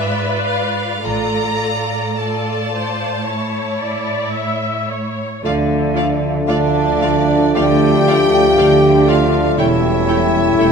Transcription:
Already playing: G#2 F4 B4 D5 E5
0.47 F5
1.05 A1 A2 F4 A4 D5 A#5
2.17 F4 A4 D5 A5
2.73 C5
3.25 E4 C#5
3.81 D5
4.34 E5
4.90 C#5
5.43 D2 D3 F3 A3 D4 F4 D5 F5
5.94 A3 F4 D5 F5
6.47 D2 D3 A3 D4 F4 D5 F5
7.01 A3 F4 D5 F5
7.55 D2 D3 A3 F4 G4 D5 F5 G5
8.07 A3 F4 D5 F5
8.56 D2 D3 A3 F4 D5 F5
9.06 A3 F4 D5 F5
9.11 F5
9.58 E1 E2 G3 A3 C#4 E4 C#5 E5 G5
10.08 A3 E4 C#5 G5
10.58 E1 E2 A3 E4 C#5 G5

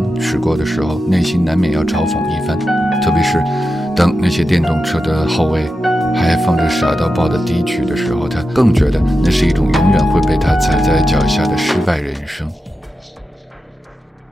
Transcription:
Already playing: B2 F#3 A#3 D#4 F#4 D#5 F5
0.96 C#3 G#3
1.94 G#5
2.67 F#5
2.92 G#5
4.63 F5
4.87 B2 F#3 A#3 D#4 F#4
5.84 F#5
6.57 F5
6.82 F4 D#5
8.77 F#1 C#3 G#3 A#3 D#4 F#4, kick, closed hi-hat
9.01 F#1
9.26 closed hi-hat
9.50 closed hi-hat
9.74 G#5, clap, closed hi-hat
9.99 closed hi-hat
10.23 closed hi-hat
10.47 F#1 F#5, kick
10.72 G#5, closed hi-hat
11.21 closed hi-hat
11.45 closed hi-hat
11.69 clap, closed hi-hat

